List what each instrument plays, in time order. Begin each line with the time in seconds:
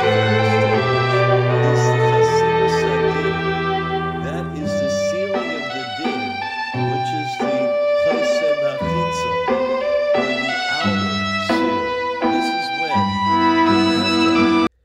0.01 cello A2, viola A4, violin C5 F#5
0.39 violin G5
0.74 cello B2, viola G4, violin G4 E5
1.13 violin D5
1.48 viola F#4, violin A4 D#5
1.88 viola A4
2.28 cello E2, viola G4, violin D#5
3.08 violin G4 E5
4.63 cello G2, violin D5
5.34 viola B3, violin G4 E5
5.70 violin F#5
6.04 viola B3, violin G4 G5
6.41 violin A5
6.74 cello B2, violin G5
7.40 viola B3, violin G4 D5
8.11 viola B3, violin G4
8.80 cello E2, violin B4
9.48 viola B3, violin G4 C5
9.81 violin D5
10.14 viola B3, violin G4 E5
10.49 violin F#5
10.80 cello G2, violin E5
11.49 viola B3, violin E4 B4
12.22 viola B3, violin E4 G5
12.93 cello G2, violin B5
13.28 viola B3, violin E4
13.66 cello G2, violin E6
14.01 viola B3, violin E4
14.35 cello G2, violin D6